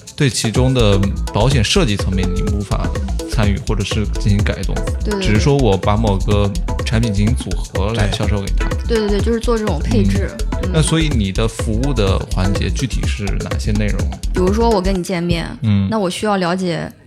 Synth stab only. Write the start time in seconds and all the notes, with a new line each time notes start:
0.92 E4 A4 B4
1.27 E4 A4 B4
2.84 E4 A4 B4
3.19 E4 A4 B4
4.15 E4 A4 B4
4.76 E4 A4 B4
5.11 E4 A4 B4
6.68 E4 A4 B4
7.03 E4 A4 B4
8.60 E4 A4 B4
8.95 E4 A4 B4
10.52 E4 A4 B4
10.87 E4 A4 B4
11.83 E4 A4 B4
12.44 E4 A4 B4
14.36 E4 A4 B4
14.71 E4 A4 B4